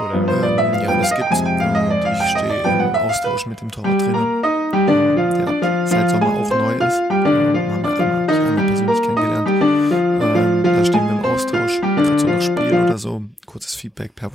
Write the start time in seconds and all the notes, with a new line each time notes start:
Already playing: D#5 A#5 C6 D#6
0.13 G2 F3 B3
0.28 C5
0.43 D5
0.58 E5
0.73 F5
0.88 G2 F3 B3 G5
1.02 F5
1.11 D#5
1.21 G5
1.27 F2 G5
1.31 C3 G#3 G#5
1.45 G5
1.60 F5
1.75 D#5
1.90 D5
2.05 F5
2.20 G5
2.35 D#5
2.50 D5
2.64 G2 F3 B3 G5
2.80 F#5
2.94 E5
3.09 F5
3.24 B4
3.84 G3 G4 G5
4.14 A#3 A#4 A#5
4.43 D#4 D#5 D#6
4.73 G3 G4 G5
4.88 D3 D4 D5
5.16 F3 F4 F5
5.47 D4 D5 D6
5.62 F3 F4 F5
5.91 F3 F4 F5
6.21 G#3 G#4 G#5
6.50 C4 C5 C6
6.80 F4 F5 F6
7.10 G3 G4 G5
7.25 D3 D4 D5
7.54 F3 F4 F5
7.84 D4 D5 D6
7.99 F3 F4 F5
8.28 D#3 D#4 D#5
8.57 G3 G4 G5
8.88 A#3 A#4 A#5
9.16 D#4 D#5 D#6
9.46 G3 G4 G5
9.61 D3 D4 D5
9.91 F3 F4 F5
10.20 D4 D5 D6
10.35 F3 F4 F5
10.64 F3 F4 F5
10.94 G#3 G#4 G#5
11.23 C4 C5 C6
11.53 F4 F5 F6
11.82 G3 G4 G5
11.97 D3 D4 D5
12.27 F3 F4 F5
12.56 D4 D5 D6
12.72 F3 F4 F5